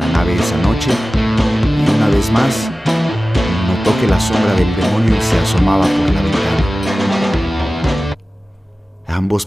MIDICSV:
0, 0, Header, 1, 4, 480
1, 0, Start_track
1, 0, Tempo, 496278
1, 1339, Time_signature, 4, 2, 24, 8
1, 7887, End_track
2, 0, Start_track
2, 0, Title_t, "Distorted electric guitar"
2, 0, Program_c, 0, 30
2, 0, Note_on_c, 0, 48, 90
2, 0, Note_on_c, 0, 60, 92
2, 136, Note_off_c, 0, 48, 0
2, 140, Note_on_c, 0, 45, 92
2, 146, Note_off_c, 0, 60, 0
2, 152, Note_on_c, 0, 57, 98
2, 612, Note_off_c, 0, 45, 0
2, 617, Note_on_c, 0, 50, 95
2, 618, Note_off_c, 0, 57, 0
2, 630, Note_on_c, 0, 62, 93
2, 851, Note_off_c, 0, 50, 0
2, 857, Note_off_c, 0, 62, 0
2, 860, Note_on_c, 0, 45, 77
2, 1051, Note_off_c, 0, 45, 0
2, 1107, Note_on_c, 0, 45, 91
2, 1126, Note_on_c, 0, 57, 107
2, 1574, Note_off_c, 0, 45, 0
2, 1584, Note_off_c, 0, 57, 0
2, 1596, Note_on_c, 0, 50, 90
2, 1605, Note_on_c, 0, 62, 102
2, 2059, Note_off_c, 0, 50, 0
2, 2063, Note_off_c, 0, 62, 0
2, 2066, Note_on_c, 0, 45, 88
2, 2086, Note_on_c, 0, 57, 113
2, 2533, Note_off_c, 0, 45, 0
2, 2543, Note_off_c, 0, 57, 0
2, 2761, Note_on_c, 0, 52, 94
2, 2774, Note_on_c, 0, 64, 96
2, 2991, Note_off_c, 0, 52, 0
2, 2995, Note_on_c, 0, 45, 70
2, 3007, Note_off_c, 0, 64, 0
2, 3196, Note_off_c, 0, 45, 0
2, 3244, Note_on_c, 0, 45, 105
2, 3254, Note_on_c, 0, 57, 107
2, 3711, Note_off_c, 0, 45, 0
2, 3715, Note_on_c, 0, 48, 94
2, 3724, Note_off_c, 0, 57, 0
2, 3728, Note_on_c, 0, 60, 116
2, 3957, Note_off_c, 0, 48, 0
2, 3962, Note_on_c, 0, 45, 85
2, 3963, Note_off_c, 0, 60, 0
2, 3979, Note_on_c, 0, 57, 113
2, 4437, Note_off_c, 0, 45, 0
2, 4441, Note_on_c, 0, 50, 98
2, 4448, Note_off_c, 0, 57, 0
2, 4451, Note_on_c, 0, 62, 120
2, 4680, Note_off_c, 0, 50, 0
2, 4684, Note_on_c, 0, 45, 73
2, 4685, Note_off_c, 0, 62, 0
2, 4880, Note_off_c, 0, 45, 0
2, 4934, Note_on_c, 0, 45, 88
2, 4944, Note_on_c, 0, 57, 92
2, 5406, Note_off_c, 0, 45, 0
2, 5411, Note_off_c, 0, 57, 0
2, 5420, Note_on_c, 0, 50, 96
2, 5429, Note_on_c, 0, 62, 103
2, 5890, Note_off_c, 0, 50, 0
2, 5890, Note_on_c, 0, 43, 86
2, 5894, Note_off_c, 0, 62, 0
2, 5906, Note_on_c, 0, 55, 96
2, 6125, Note_off_c, 0, 43, 0
2, 6131, Note_on_c, 0, 45, 84
2, 6133, Note_off_c, 0, 55, 0
2, 6146, Note_on_c, 0, 57, 91
2, 6362, Note_on_c, 0, 43, 93
2, 6366, Note_off_c, 0, 45, 0
2, 6373, Note_off_c, 0, 57, 0
2, 6375, Note_on_c, 0, 55, 102
2, 6831, Note_off_c, 0, 55, 0
2, 6842, Note_on_c, 0, 55, 97
2, 6843, Note_off_c, 0, 43, 0
2, 6854, Note_on_c, 0, 67, 92
2, 7081, Note_on_c, 0, 40, 100
2, 7083, Note_off_c, 0, 55, 0
2, 7089, Note_off_c, 0, 67, 0
2, 7095, Note_on_c, 0, 52, 88
2, 7565, Note_off_c, 0, 40, 0
2, 7568, Note_on_c, 0, 50, 74
2, 7572, Note_off_c, 0, 52, 0
2, 7582, Note_on_c, 0, 62, 101
2, 7887, Note_off_c, 0, 50, 0
2, 7887, Note_off_c, 0, 62, 0
2, 7887, End_track
3, 0, Start_track
3, 0, Title_t, "Muted distorted electric guitar strokes"
3, 2545, Note_on_c, 9, 29, 65
3, 2642, Note_off_c, 9, 29, 0
3, 7887, End_track
4, 0, Start_track
4, 0, Title_t, "Drums"
4, 147, Note_on_c, 9, 36, 114
4, 244, Note_off_c, 9, 36, 0
4, 368, Note_on_c, 9, 49, 62
4, 381, Note_on_c, 9, 38, 117
4, 464, Note_off_c, 9, 49, 0
4, 478, Note_off_c, 9, 38, 0
4, 621, Note_on_c, 9, 36, 109
4, 718, Note_off_c, 9, 36, 0
4, 855, Note_on_c, 9, 49, 63
4, 868, Note_on_c, 9, 38, 111
4, 874, Note_on_c, 9, 54, 89
4, 951, Note_off_c, 9, 49, 0
4, 965, Note_off_c, 9, 38, 0
4, 971, Note_off_c, 9, 54, 0
4, 1099, Note_on_c, 9, 36, 89
4, 1196, Note_off_c, 9, 36, 0
4, 1328, Note_on_c, 9, 49, 60
4, 1338, Note_on_c, 9, 36, 105
4, 1341, Note_on_c, 9, 38, 113
4, 1424, Note_off_c, 9, 49, 0
4, 1435, Note_off_c, 9, 36, 0
4, 1438, Note_off_c, 9, 38, 0
4, 1577, Note_on_c, 9, 36, 96
4, 1673, Note_off_c, 9, 36, 0
4, 1801, Note_on_c, 9, 49, 66
4, 1814, Note_on_c, 9, 38, 115
4, 1822, Note_on_c, 9, 54, 90
4, 1897, Note_off_c, 9, 49, 0
4, 1911, Note_off_c, 9, 38, 0
4, 1919, Note_off_c, 9, 54, 0
4, 2056, Note_on_c, 9, 36, 106
4, 2152, Note_off_c, 9, 36, 0
4, 2282, Note_on_c, 9, 49, 56
4, 2295, Note_on_c, 9, 38, 112
4, 2378, Note_off_c, 9, 49, 0
4, 2392, Note_off_c, 9, 38, 0
4, 2764, Note_on_c, 9, 49, 64
4, 2777, Note_on_c, 9, 38, 114
4, 2794, Note_on_c, 9, 54, 84
4, 2860, Note_off_c, 9, 49, 0
4, 2874, Note_off_c, 9, 38, 0
4, 2891, Note_off_c, 9, 54, 0
4, 3235, Note_on_c, 9, 49, 59
4, 3243, Note_on_c, 9, 36, 107
4, 3248, Note_on_c, 9, 38, 114
4, 3331, Note_off_c, 9, 49, 0
4, 3340, Note_off_c, 9, 36, 0
4, 3345, Note_off_c, 9, 38, 0
4, 3719, Note_on_c, 9, 49, 63
4, 3732, Note_on_c, 9, 54, 91
4, 3733, Note_on_c, 9, 38, 116
4, 3816, Note_off_c, 9, 49, 0
4, 3829, Note_off_c, 9, 54, 0
4, 3830, Note_off_c, 9, 38, 0
4, 3955, Note_on_c, 9, 36, 115
4, 4051, Note_off_c, 9, 36, 0
4, 4185, Note_on_c, 9, 49, 59
4, 4199, Note_on_c, 9, 38, 110
4, 4282, Note_off_c, 9, 49, 0
4, 4296, Note_off_c, 9, 38, 0
4, 4429, Note_on_c, 9, 36, 97
4, 4526, Note_off_c, 9, 36, 0
4, 4652, Note_on_c, 9, 49, 59
4, 4665, Note_on_c, 9, 38, 111
4, 4685, Note_on_c, 9, 54, 78
4, 4749, Note_off_c, 9, 49, 0
4, 4762, Note_off_c, 9, 38, 0
4, 4782, Note_off_c, 9, 54, 0
4, 4911, Note_on_c, 9, 36, 99
4, 5007, Note_off_c, 9, 36, 0
4, 5128, Note_on_c, 9, 49, 60
4, 5141, Note_on_c, 9, 38, 109
4, 5148, Note_on_c, 9, 36, 104
4, 5225, Note_off_c, 9, 49, 0
4, 5238, Note_off_c, 9, 38, 0
4, 5244, Note_off_c, 9, 36, 0
4, 5392, Note_on_c, 9, 36, 114
4, 5489, Note_off_c, 9, 36, 0
4, 5630, Note_on_c, 9, 49, 65
4, 5644, Note_on_c, 9, 38, 100
4, 5650, Note_on_c, 9, 54, 92
4, 5727, Note_off_c, 9, 49, 0
4, 5741, Note_off_c, 9, 38, 0
4, 5747, Note_off_c, 9, 54, 0
4, 5880, Note_on_c, 9, 36, 104
4, 5977, Note_off_c, 9, 36, 0
4, 6115, Note_on_c, 9, 49, 68
4, 6129, Note_on_c, 9, 38, 110
4, 6212, Note_off_c, 9, 49, 0
4, 6225, Note_off_c, 9, 38, 0
4, 6369, Note_on_c, 9, 36, 94
4, 6466, Note_off_c, 9, 36, 0
4, 6604, Note_on_c, 9, 54, 84
4, 6631, Note_on_c, 9, 38, 65
4, 6701, Note_off_c, 9, 54, 0
4, 6728, Note_off_c, 9, 38, 0
4, 6752, Note_on_c, 9, 38, 67
4, 6849, Note_off_c, 9, 38, 0
4, 6875, Note_on_c, 9, 38, 74
4, 6972, Note_off_c, 9, 38, 0
4, 6985, Note_on_c, 9, 38, 96
4, 7081, Note_off_c, 9, 38, 0
4, 7093, Note_on_c, 9, 43, 81
4, 7095, Note_on_c, 9, 36, 104
4, 7190, Note_off_c, 9, 43, 0
4, 7192, Note_off_c, 9, 36, 0
4, 7347, Note_on_c, 9, 43, 58
4, 7444, Note_off_c, 9, 43, 0
4, 7584, Note_on_c, 9, 36, 110
4, 7596, Note_on_c, 9, 43, 75
4, 7609, Note_on_c, 9, 38, 103
4, 7680, Note_off_c, 9, 36, 0
4, 7693, Note_off_c, 9, 43, 0
4, 7706, Note_off_c, 9, 38, 0
4, 7849, Note_on_c, 9, 43, 60
4, 7887, Note_off_c, 9, 43, 0
4, 7887, End_track
0, 0, End_of_file